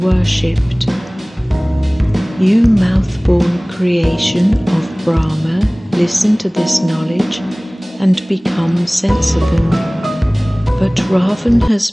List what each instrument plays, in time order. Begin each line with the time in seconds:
Already playing: tine electric piano C#2 E3 G#3 B3 D#4
0.12 upright bass G#1, kick
0.24 closed hi-hat
0.56 upright bass B1, kick, closed hi-hat
0.87 snare, closed hi-hat
1.19 closed hi-hat
1.37 upright bass B1
1.50 tine electric piano C#2 E3 G#3 B3 D#4, upright bass C#2, kick, closed hi-hat
1.83 closed hi-hat
2.00 upright bass G#1, kick
2.14 snare, closed hi-hat
2.46 closed hi-hat
2.64 upright bass B1, kick
2.77 closed hi-hat
2.96 kick
3.08 closed hi-hat
3.25 upright bass C#2, kick
3.40 snare, closed hi-hat
3.71 closed hi-hat
4.03 tine electric piano F#3 A#3 B3 D#4, kick, closed hi-hat
4.35 closed hi-hat
4.53 kick
4.67 snare, closed hi-hat
4.99 closed hi-hat
5.17 kick
5.29 closed hi-hat
5.61 kick, closed hi-hat
5.92 snare, closed hi-hat
6.24 closed hi-hat
6.56 tine electric piano F#3 A#3 B3 D#4, closed hi-hat
6.88 closed hi-hat
7.19 snare, closed hi-hat
7.51 closed hi-hat
7.82 closed hi-hat
8.13 closed hi-hat
8.45 snare, closed hi-hat
8.76 closed hi-hat
9.08 tine electric piano C#2 D#3 E3 G#3 B3, upright bass C#2, tonewheel organ B2 C#3 G#3 B3 C#4, upright piano B4 B5, kick, crash
9.40 upright piano C#5 C#6, closed hi-hat
9.58 upright bass B1, kick
9.72 upright piano E5 E6, snare, closed hi-hat
10.03 upright piano D#5 D#6, closed hi-hat
10.22 upright bass G#1, kick
10.34 closed hi-hat
10.66 upright bass B1, upright piano B4 B5, kick, closed hi-hat
10.98 snare, closed hi-hat
11.29 closed hi-hat
11.48 upright bass B1
11.61 tine electric piano C#2 D#3 E3 G#3 B3, upright bass C#2, upright piano B4 B5, kick, closed hi-hat